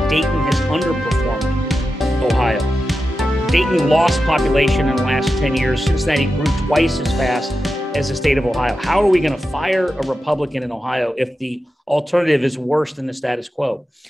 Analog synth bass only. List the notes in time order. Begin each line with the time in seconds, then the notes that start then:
Already playing: G1
0.22 G1
0.52 G1
0.82 G1
1.11 G1
1.41 G1
1.71 E1
2.01 B1
2.30 C2
2.60 C2
2.89 C2
3.19 C2
3.49 C2
3.79 C2
4.08 A1
4.38 F1
4.68 G1
4.98 G1
5.27 G1
5.57 G1
5.87 G1
6.16 G1
6.46 E1
6.76 F1
7.05 G1
7.50 G1
7.95 G1
8.24 G1
8.54 G1
8.84 G1
9.13 G1
9.43 G1
9.88 G1
10.32 G1
10.62 G1
10.92 G1
11.21 G1
11.51 G1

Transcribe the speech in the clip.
Dayton has underperformed Ohio. Dayton lost population in the last 10 years. Cincinnati grew twice as fast as the state of Ohio. How are we going to fire a Republican in Ohio if the alternative is worse than the status quo?